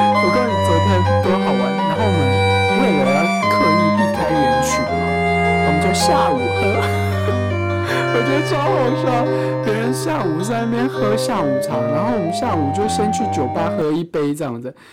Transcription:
Already playing: harpsichord G#2 G#4, cello G#2, flute C5, violin G#5
0.14 harpsichord D4, flute D#5, violin C6
0.34 harpsichord C5
0.50 harpsichord G2, cello G2, flute D5, violin B5
0.69 harpsichord D5
0.87 harpsichord B4
1.05 harpsichord C5, flute C5, violin G#5
1.24 harpsichord G3 B4, cello G3, flute B4, violin G5
1.42 harpsichord G4
1.59 harpsichord D4
1.78 harpsichord B4, flute D5, violin B5
1.96 harpsichord G2, cello G2, flute B4, violin G5
2.14 harpsichord D5
2.32 harpsichord B4
2.50 harpsichord C5
2.68 harpsichord G3 B4, cello G3
2.88 harpsichord F4
3.05 harpsichord D4, flute F5, violin D6
3.25 harpsichord B4
3.42 harpsichord G#2 G#3, cello G#2, flute D#5, violin C6
3.60 harpsichord C5
3.79 harpsichord D#4
3.97 harpsichord F4, flute D5, violin A#5
4.15 harpsichord D#2 C5, cello D#2, flute C5, violin G#5
4.22 violin A#5
4.29 violin G#5
4.35 harpsichord D#4
4.52 harpsichord C4
4.71 harpsichord C5, flute D#5, violin C6
4.89 cello F2, harpsichord F2, flute G#4, violin F5
5.07 harpsichord D5
5.26 harpsichord G#4
5.45 harpsichord A#4
5.63 harpsichord G#4
5.81 harpsichord D4
6.00 harpsichord G#3, flute C5, violin G#5
6.18 harpsichord G#4
6.37 harpsichord G2, cello G2, flute B4, violin G5
6.56 harpsichord G4
6.74 harpsichord D4, flute G#4, violin F5
6.93 harpsichord D#4
7.12 harpsichord D4, flute G4, violin D#5
7.31 harpsichord B3
7.50 flute F4, violin D5
7.70 harpsichord D4
7.88 harpsichord C3, cello C3, flute F4, violin D5
8.08 harpsichord C5
8.27 harpsichord G4
8.47 harpsichord G#4
8.66 flute D#4, harpsichord G4, violin C5
8.87 harpsichord D#4
9.06 harpsichord C4
9.26 harpsichord G4
9.63 harpsichord C5
9.83 harpsichord G4
10.01 harpsichord G#4
10.20 harpsichord G4
10.40 harpsichord D#4
10.58 harpsichord C4
10.77 harpsichord G4
10.93 cello C3, harpsichord C3 D#4 G4, violin D#4, flute C5
11.34 cello G#2, harpsichord G#2, flute D5
11.71 harpsichord A#2, cello A#2, violin G4, flute D#5
12.07 harpsichord G#2, cello G#2
12.26 flute F5
12.44 harpsichord G2, cello G2, violin D#4, flute G5
12.82 harpsichord F2, cello F2, violin D4
13.19 harpsichord G2, cello G2, violin D#4
13.56 harpsichord G#2, cello G#2, violin F4, flute D#5

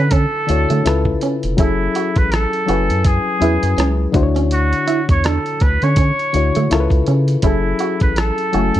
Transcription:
Already playing: analog synth bass D3, reed electric piano D3 E4 F#4, muted trumpet B4
0.11 clean electric guitar C#4, muted trumpet A4, kick, closed hi-hat
0.47 analog synth bass D2, reed electric piano D3 D4 E4 F#4 C#5, muted clean electric guitar stroke, closed hi-hat
0.70 analog synth bass D3, clean electric guitar A3, closed hi-hat
0.84 analog synth bass C#2, reed electric piano C#3 C#4 E4 F4 A4, cross-stick, closed hi-hat
0.88 reed electric piano B4
1.05 kick
1.21 clean electric guitar C#4, closed hi-hat
1.43 analog synth bass F1, closed hi-hat
1.57 analog synth bass F#1, reed electric piano F#3 C#4 E4 G#4, muted trumpet E4, clean electric guitar E4, kick, closed hi-hat
1.61 reed electric piano A4
1.95 clean electric guitar F#4, closed hi-hat
2.16 analog synth bass A1, muted trumpet B4, kick, closed hi-hat
2.32 muted trumpet A4, cross-stick, closed hi-hat
2.53 closed hi-hat
2.66 analog synth bass F#1, reed electric piano F#3 C#4 E4 G#5, clean electric guitar F#4, closed hi-hat
2.70 reed electric piano B4
2.90 analog synth bass F#2, closed hi-hat
3.04 muted trumpet G#4, kick, closed hi-hat
3.40 analog synth bass E2, reed electric piano F#3 C#4 E4 G#4 B4, clean electric guitar E4, closed hi-hat
3.63 analog synth bass F#2, closed hi-hat
3.78 analog synth bass C#2, clean electric guitar C#4, cross-stick, closed hi-hat
4.12 analog synth bass D2, reed electric piano D3 D4 E4 F#4, muted clean electric guitar stroke, kick, closed hi-hat
4.16 reed electric piano C5
4.23 reed electric piano C#5
4.36 clean electric guitar C#4, closed hi-hat
4.51 muted trumpet F#4, closed hi-hat
4.73 closed hi-hat
4.88 clean electric guitar E4, closed hi-hat
5.09 analog synth bass E2, muted trumpet C#5, kick, closed hi-hat
5.24 clean electric guitar D4, muted trumpet A4, cross-stick, closed hi-hat
5.46 closed hi-hat
5.60 analog synth bass D2, muted trumpet B4, muted clean electric guitar stroke, kick, closed hi-hat
5.82 analog synth bass D3, clean electric guitar C#4, muted trumpet C#5, closed hi-hat
5.96 clean electric guitar C#4, kick, closed hi-hat
6.19 closed hi-hat
6.33 analog synth bass D2, reed electric piano D3 D4 E4 F#4 C#5, muted clean electric guitar stroke, closed hi-hat
6.55 analog synth bass D3, clean electric guitar A3, closed hi-hat
6.70 analog synth bass C#2, reed electric piano C#3 C#4 E4 F4 A4 A#4, cross-stick, closed hi-hat
6.80 reed electric piano B4
6.90 analog synth bass C#2, kick, closed hi-hat
7.06 analog synth bass C#3, clean electric guitar C#4, closed hi-hat
7.28 closed hi-hat
7.42 analog synth bass F#1, reed electric piano F#3 C#4 E4 G#4, muted trumpet E4, clean electric guitar E4, kick, closed hi-hat
7.46 reed electric piano A4
7.79 clean electric guitar F#4, closed hi-hat
8.00 analog synth bass A1, muted trumpet B4, kick, closed hi-hat
8.16 muted trumpet A4, cross-stick, closed hi-hat
8.38 closed hi-hat
8.53 analog synth bass F#1, reed electric piano F#3 A3 C#4 E4 G#5, clean electric guitar F#4, closed hi-hat
8.74 analog synth bass F#2, closed hi-hat

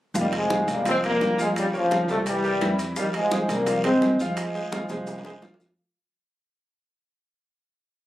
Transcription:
0.14 upright bass F1, trombone section D#3, grand piano F3 F4 F5, high bongo, high conga, long guiro, maracas
0.19 trombone section G3
0.33 trombone section F3 G#3, high bongo, high conga, high timbale, maracas
0.50 grand piano G#3 G#4 C5, high bongo, high conga, short guiro, maracas
0.68 upright bass C2, trombone section G3 A#3, high conga, high timbale, short guiro, maracas
0.85 grand piano F3 F4 F5, trombone section G#3 C4, high bongo, high conga, high timbale, long guiro, maracas
1.03 grand piano F3 G4 C5, trombone section G3 A#3, high bongo, high conga, high timbale, maracas
1.20 upright bass G1, high bongo, low bongo, high conga, low timbale, short guiro, maracas
1.38 grand piano F3 F4 F5, trombone section F3 G#3, high bongo, high conga, short guiro, maracas
1.56 trombone section C#3 G3, high bongo, high conga, high timbale, long guiro, maracas
1.73 trombone section C#3 F3, grand piano A#3 A#4 C#5, high conga, maracas
1.91 grand piano F3 F4 F5, high bongo, high conga, high timbale, short guiro, maracas
2.08 upright bass C2, trombone section F3 A3, grand piano G3 G4 A#4, high bongo, short guiro, maracas
2.26 trombone section E3 G3, high bongo, high conga, high timbale, long guiro, maracas
2.44 grand piano G3 G4 A#4, high bongo, high conga, maracas
2.61 upright bass F2, grand piano E3 E4 E5, high bongo, low bongo, high conga, high timbale, short guiro, maracas
2.79 high bongo, high conga, high timbale, short guiro, maracas
2.96 trombone section D#3 G3, grand piano F3 F4 F5, high bongo, high conga, long guiro, maracas
3.14 trombone section F3 G#3, high bongo, high conga, high timbale, maracas
3.31 grand piano G#3 G#4 C5, high bongo, high conga, short guiro, maracas
3.48 upright bass C2, trombone section G3 A#3, high conga, high timbale, short guiro, maracas
3.66 grand piano F3 F4 F5, high bongo, high conga, high timbale, long guiro, maracas
3.84 trombone section G#3 C4, grand piano G#3 G#4 C5, high bongo, high conga, high timbale, maracas
4.01 upright bass F2, high bongo, low bongo, high conga, low timbale, short guiro, maracas
4.19 grand piano F3 F4 F5, trombone section F3 G#3, high bongo, high conga, short guiro, maracas
4.37 high bongo, high conga, high timbale, long guiro, maracas
4.55 grand piano G#3 G#4 C5, high conga, maracas
4.72 grand piano F3 F4 F5, high bongo, high conga, high timbale, short guiro, maracas
4.89 upright bass C2, grand piano G#3 G#4 C5, high bongo, short guiro, maracas
5.07 high bongo, high conga, high timbale, long guiro, maracas
5.19 high timbale
5.24 grand piano G#3 G#4 C5, low bongo, high conga, maracas
5.30 high timbale
5.41 upright bass F2, grand piano F3 F4 F5, low bongo, high conga, low timbale, short guiro, maracas
5.54 low timbale
5.60 low bongo, short guiro, maracas
5.65 low timbale

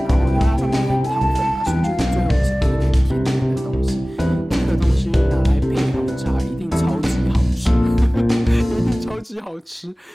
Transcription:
Already playing: flute G5
0.09 fingered electric bass C2, tine electric piano G3 C4 D4 E4 B4, kick, closed hi-hat
0.27 closed hi-hat
0.41 kick, snare, closed hi-hat
0.57 fingered electric bass C3, tine electric piano G3 C4 D4 E4 G4, flute G5, closed hi-hat
0.72 tine electric piano E4, snare, closed hi-hat
0.90 fingered electric bass C3, tine electric piano E4 B4
1.03 tine electric piano G3 C4 D4 E4 A4, flute A5, closed hi-hat
1.21 fingered electric bass C2, closed hi-hat
1.35 closed hi-hat
1.53 muted fingered electric bass stroke
1.66 fingered electric bass E2, tine electric piano G3 C4 D4 E4 B4, flute G5, closed hi-hat
1.84 tine electric piano E4 D5, flute F5, closed hi-hat
1.98 fingered electric bass B1, tine electric piano G3 C4 D4 E4 B4, snare, closed hi-hat
2.29 fingered electric bass C2, tine electric piano E4 C5, flute D5, kick, open hi-hat
2.48 closed hi-hat
2.61 fingered electric bass C2, tine electric piano G3 C4 D4 E4 A4, kick, closed hi-hat
2.80 snare
2.94 kick, snare, closed hi-hat
3.10 fingered electric bass C3, tine electric piano G3 C4 D4 E4 B4
3.26 snare, closed hi-hat
3.42 fingered electric bass C3, tine electric piano E4 B4
3.56 tine electric piano G3 C4 D4 E4 G4, closed hi-hat
3.73 fingered electric bass C2
3.88 closed hi-hat
4.05 muted fingered electric bass stroke
4.18 fingered electric bass E2, tine electric piano G3 C4 D4 E4 B4, closed hi-hat
4.36 tine electric piano E4 B4
4.50 fingered electric bass B1, tine electric piano G3 C4 D4 E4 B4, snare, closed hi-hat
4.68 closed hi-hat
4.82 fingered electric bass C2, tine electric piano E4 B4, kick, open hi-hat
4.99 closed hi-hat
5.13 fingered electric bass C2, tine electric piano G3 C4 D4 E4 B4, kick, closed hi-hat
5.31 closed hi-hat
5.45 kick, closed hi-hat
5.62 fingered electric bass C3, tine electric piano G3 C4 D4 E4 A4, closed hi-hat
5.77 tine electric piano E4 D5, snare, closed hi-hat
5.94 fingered electric bass C3, tine electric piano E4 A4
6.07 tine electric piano G3 C4 D4 E4 B4, closed hi-hat
6.26 fingered electric bass C2, closed hi-hat
6.40 closed hi-hat
6.58 muted fingered electric bass stroke
6.71 fingered electric bass E2, tine electric piano G3 C4 D4 E4 A4, closed hi-hat
6.88 tine electric piano E4 B4, closed hi-hat
7.03 fingered electric bass B1, tine electric piano G3 C4 D4 E4 B4, snare, closed hi-hat
7.34 fingered electric bass B1, tine electric piano E4 B4, kick, open hi-hat
7.52 closed hi-hat
7.65 fingered electric bass A#1, tine electric piano A#3 C4 D4 F4 A4, kick, closed hi-hat
7.98 kick, closed hi-hat
8.14 fingered electric bass A#2, tine electric piano A#3 C4 D4 F4 C5
8.29 tine electric piano F4, snare, closed hi-hat
8.46 fingered electric bass A#2, tine electric piano F4 A4, kick
8.59 tine electric piano A#3 C4 D4 F4 A4, open hi-hat
8.78 fingered electric bass A#1
8.92 closed hi-hat
9.10 muted fingered electric bass stroke

